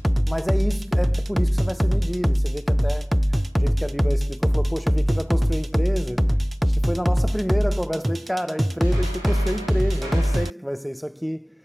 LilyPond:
\new DrumStaff \with { instrumentName = "Drums" } \drummode { \time 4/4 \tempo 4 = 137 <hh bd>16 <hh toml>16 hho16 hh16 <hh bd>16 hh16 hho16 hh16 <hh bd>16 <hh toml>16 hho16 hh16 <hh bd>16 hh16 <hho toml>16 hh16 | <hh bd>16 <hh toml>16 hho16 hh16 <hh bd>16 hh16 hho16 hh16 <hh bd>16 <hh toml>16 hho16 hh16 <hh bd>16 hh16 <hho toml>16 hh16 | <hh bd>16 <hh toml>16 hho16 hh16 <hh bd>16 hh16 hho16 hh16 <hh bd>16 <hh toml>16 hho16 hh16 <hh bd>16 hh16 <hho toml>16 hh16 | <hh bd>16 <hh toml>16 hho16 hh16 <hh bd>16 hh16 hho16 hh16 <hh bd>16 <hh toml>16 hho16 hh16 <hh bd>16 hh16 <hho toml>16 hh16 |
<hh bd>16 <hh toml>16 hho16 hh16 <hh bd>16 hh16 hho16 hh16 hh16 <hh toml>16 hho16 hh16 hh16 hh16 <hho toml>16 hh16 | <hh bd>16 <hh sn toml>16 <hh hho>16 hh16 <hh bd sn>16 <hh sn>16 <hh hho>16 hh16 <hh bd>16 <hh toml>16 <hh hho>16 <hh sn>16 <hh bd sn>16 hh16 <hh hho toml>16 hh16 | }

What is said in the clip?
mas é isso, é, é por isso que você vai ser medido. E você vê que até o jeito que a Bíblia explicou, falou, poxa, eu vim aqui para construir empresa. A gente foi na nossa primeira conversa, falei, cara, a empresa, a gente tem que construir empresa, não sei o que vai ser isso aqui.